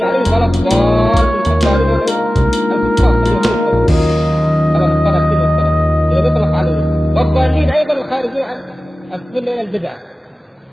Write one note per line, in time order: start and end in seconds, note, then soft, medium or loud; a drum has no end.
0.00 0.72 F#3 medium
0.00 0.70 A#3 medium
0.00 0.72 C#4 medium
0.00 0.71 F4 medium
0.00 0.45 A#4 medium
0.00 0.72 A#4 medium
0.00 0.55 C5 medium
0.25 0.62 F1 medium
0.25 closed hi-hat medium
0.54 closed hi-hat soft
0.69 1.07 A#1 loud
0.69 1.81 G#3 medium
0.69 1.82 A#3 medium
0.69 1.82 D#4 medium
0.69 1.82 F4 medium
0.69 1.83 A#4 medium
0.69 1.65 C#5 medium
0.69 closed hi-hat medium
1.14 1.26 D#2 soft
1.14 kick medium
1.14 closed hi-hat medium
1.45 1.64 D#2 medium
1.45 closed hi-hat soft
1.61 1.98 C#2 medium
1.61 2.10 C5 medium
1.61 snare medium
1.61 closed hi-hat soft
2.05 2.95 G#3 medium
2.05 2.96 A#3 medium
2.05 2.14 D4 soft
2.05 2.96 F4 medium
2.05 2.97 A#4 medium
2.05 3.89 A#4 medium
2.05 closed hi-hat medium
2.13 2.99 D#4 medium
2.36 2.49 C2 medium
2.36 kick medium
2.36 closed hi-hat soft
2.53 closed hi-hat medium
2.82 2.89 A#1 soft
2.97 3.35 A#1 medium
2.97 kick medium
2.97 closed hi-hat medium
3.25 3.87 G#3 medium
3.25 3.88 A#3 medium
3.25 3.87 D#4 medium
3.25 3.88 F4 medium
3.25 3.89 A#4 medium
3.25 closed hi-hat soft
3.43 3.55 A#1 soft
3.43 snare medium
3.43 closed hi-hat medium
3.73 3.85 A#1 medium
3.83 7.65 F#3 medium
3.83 7.67 C#4 medium
3.88 7.70 D#2 medium
3.88 7.70 D#4 medium
3.88 7.73 F4 medium
3.88 7.71 D#5 medium
3.88 kick medium
3.88 crash medium
3.94 7.75 A#4 medium